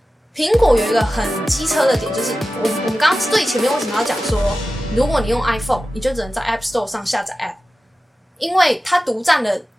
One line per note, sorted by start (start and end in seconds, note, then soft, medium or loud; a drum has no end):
0.53 1.46 D3 medium
0.53 0.75 E3 medium
0.53 1.46 G3 medium
0.53 0.75 B3 medium
0.53 1.47 B3 medium
0.53 0.70 B3 medium
0.53 0.70 D4 medium
0.53 0.75 D4 medium
0.53 2.39 E4 medium
0.53 0.70 E4 medium
0.53 4.25 G4 medium
0.53 0.70 G4 medium
0.53 0.75 G4 loud
0.53 0.70 D5 medium
0.53 kick loud
0.53 snare soft
0.53 closed hi-hat medium
0.53 riser medium
0.66 closed hi-hat soft
0.77 0.86 E1 loud
0.77 1.10 B3 medium
0.77 1.10 D4 medium
0.77 1.10 E4 medium
0.77 1.10 G4 medium
0.77 1.10 D5 loud
0.77 open hi-hat loud
0.88 1.06 E1 medium
0.88 1.10 E3 medium
0.88 1.10 B3 medium
0.88 1.10 D4 medium
0.88 1.10 B4 loud
0.88 closed hi-hat soft
1.01 kick loud
1.01 snare medium
1.01 closed hi-hat medium
1.12 1.21 B3 medium
1.12 1.21 D4 medium
1.12 1.21 E4 medium
1.12 1.21 G4 medium
1.12 1.21 D5 loud
1.12 closed hi-hat soft
1.24 1.41 E1 loud
1.24 1.37 E3 medium
1.24 1.37 B3 medium
1.24 1.45 B3 loud
1.24 1.45 D4 medium
1.24 1.37 D4 medium
1.24 1.45 E4 medium
1.24 1.45 G4 medium
1.24 1.38 G4 medium
1.24 1.45 D5 loud
1.24 open hi-hat loud
1.36 closed hi-hat soft
1.47 3.33 D3 medium
1.47 4.26 G3 medium
1.47 2.40 C4 medium
1.47 1.68 D4 medium
1.47 1.68 G4 medium
1.47 1.68 E5 loud
1.47 kick loud
1.47 snare medium
1.47 closed hi-hat medium
1.59 closed hi-hat soft
1.70 1.88 C2 loud
1.70 1.84 E3 medium
1.70 1.84 C4 medium
1.70 2.03 C4 medium
1.70 1.84 D4 medium
1.70 2.03 D4 medium
1.70 2.03 E4 medium
1.70 2.03 G4 medium
1.70 1.84 G4 loud
1.70 2.03 C5 loud
1.70 2.03 C5 medium
1.70 1.84 E5 medium
1.70 open hi-hat loud
1.83 closed hi-hat soft
1.94 kick loud
1.94 snare medium
1.94 closed hi-hat medium
2.06 2.38 E3 medium
2.06 2.39 C4 medium
2.06 2.15 C4 medium
2.06 2.15 D4 medium
2.06 2.39 D4 medium
2.06 2.15 E4 medium
2.06 2.15 G4 medium
2.06 2.39 G4 medium
2.06 2.19 D5 medium
2.06 2.15 E5 loud
2.06 closed hi-hat soft
2.18 2.35 C2 medium
2.18 2.38 C4 medium
2.18 2.38 D4 medium
2.18 2.38 E4 medium
2.18 2.38 G4 medium
2.18 2.38 C5 loud
2.18 2.38 C5 medium
2.18 open hi-hat loud
2.30 closed hi-hat soft
2.41 2.62 G2 loud
2.41 2.62 G3 medium
2.41 4.27 A3 medium
2.41 2.62 B3 medium
2.41 3.34 B3 medium
2.41 2.63 D4 medium
2.41 2.63 A4 loud
2.41 2.58 D5 medium
2.41 kick loud
2.41 snare medium
2.41 closed hi-hat medium
2.53 closed hi-hat soft
2.65 2.73 G1 loud
2.65 2.97 B3 loud
2.65 2.97 D4 medium
2.65 2.97 G4 medium
2.65 2.97 A4 medium
2.65 2.97 D5 loud
2.65 2.78 D5 medium
2.65 2.97 D5 loud
2.65 snare medium
2.65 open hi-hat loud
2.76 2.93 G1 loud
2.76 2.97 G2 loud
2.76 2.97 G3 medium
2.76 2.98 B3 medium
2.76 2.98 D4 medium
2.76 2.98 D5 loud
2.76 closed hi-hat soft
2.88 kick loud
2.88 snare medium
2.88 closed hi-hat medium
3.00 3.09 B3 loud
3.00 3.09 D4 medium
3.00 3.09 G4 medium
3.00 3.09 A4 medium
3.00 3.09 D5 loud
3.00 closed hi-hat soft
3.11 3.28 G1 loud
3.11 3.25 A2 medium
3.11 3.25 G3 medium
3.11 3.25 B3 medium
3.11 3.32 B3 loud
3.11 3.32 D4 medium
3.11 3.25 D4 medium
3.11 3.32 G4 medium
3.11 3.32 A4 medium
3.11 3.25 A4 medium
3.11 3.32 D5 loud
3.11 snare medium
3.11 open hi-hat loud
3.23 closed hi-hat soft
3.35 4.28 E3 medium
3.35 4.28 C4 medium
3.35 3.56 C4 medium
3.35 3.56 E4 medium
3.35 3.56 G4 medium
3.35 3.56 A4 medium
3.35 3.56 F#5 loud
3.35 kick loud
3.35 snare medium
3.35 closed hi-hat medium
3.47 snare medium
3.47 closed hi-hat soft
3.58 3.75 A1 loud
3.58 3.71 A2 loud
3.58 3.71 G3 medium
3.58 3.72 C4 medium
3.58 3.91 C4 medium
3.58 3.91 E4 medium
3.58 3.72 E4 medium
3.58 3.91 G4 medium
3.58 3.91 A4 medium
3.58 3.72 A4 loud
3.58 3.72 B4 medium
3.58 3.91 D5 medium
3.58 3.91 D5 loud
3.58 snare loud
3.58 open hi-hat loud
3.70 snare medium
3.82 kick loud
3.82 snare loud
3.82 closed hi-hat medium
3.88 snare medium
3.93 4.26 A2 medium
3.93 4.26 G3 medium
3.93 4.03 C4 medium
3.93 4.26 C4 medium
3.93 4.03 E4 medium
3.93 4.26 E4 medium
3.93 4.03 G4 medium
3.93 4.03 A4 medium
3.93 4.26 A4 medium
3.93 4.03 F#5 loud
3.93 snare medium
3.93 closed hi-hat soft
4.00 snare loud
4.05 4.25 C4 medium
4.05 4.25 E4 medium
4.05 4.25 G4 medium
4.05 4.25 A4 medium
4.05 4.25 D5 loud
4.05 4.29 D5 medium
4.05 4.25 D5 loud
4.05 snare loud
4.05 open hi-hat loud
4.11 snare medium
4.17 snare loud
4.17 closed hi-hat soft
4.23 snare loud
4.27 4.51 E1 loud
4.27 4.51 E3 medium
4.27 4.45 G3 medium
4.27 4.51 G3 medium
4.27 4.51 B3 medium
4.27 4.46 D4 medium
4.27 4.51 D4 medium
4.27 4.46 D4 medium
4.27 4.46 E4 medium
4.27 4.47 E4 medium
4.27 4.51 G4 medium
4.27 4.46 G4 medium
4.27 4.47 B4 loud
4.27 4.46 D5 medium
4.27 4.46 D5 loud
4.27 kick loud
4.27 crash medium
4.27 impact medium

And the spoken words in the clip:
苹果有一个很机车的点，就是我我们刚刚最前面为什么要讲说，如果你用 iPhone，你就只能在 App Store 上下载 App，因为它独占了